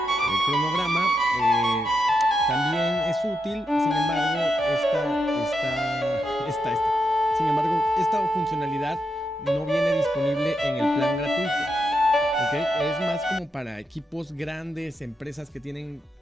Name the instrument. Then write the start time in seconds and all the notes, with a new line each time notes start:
violin
0.08 C#6
0.20 D6
0.30 C#6
0.53 B5
0.75 C#6
0.87 D6
0.97 C#6
1.20 B5
1.41 A5
1.53 G#5
1.64 C#6
1.86 B5
2.08 A5
2.31 G#5
2.53 F#5
2.75 E5
3.68 D4
3.93 G#5
4.15 F#5
4.37 E5
4.61 D5
4.83 C#5
4.95 B4
5.06 D4
5.28 D5
5.53 E5
5.77 F5
6.02 C#5
6.25 G#4
6.50 A4
9.46 C#5
9.69 D5
9.92 C#5
10.05 B4
10.14 C#5
10.37 D5
10.58 E5
10.80 D4
11.02 D5
11.25 E5
11.47 F#5
11.70 G#5
11.92 A5
12.13 D5
12.35 F#5
12.57 E5
12.80 D5
13.01 E5
13.23 F#5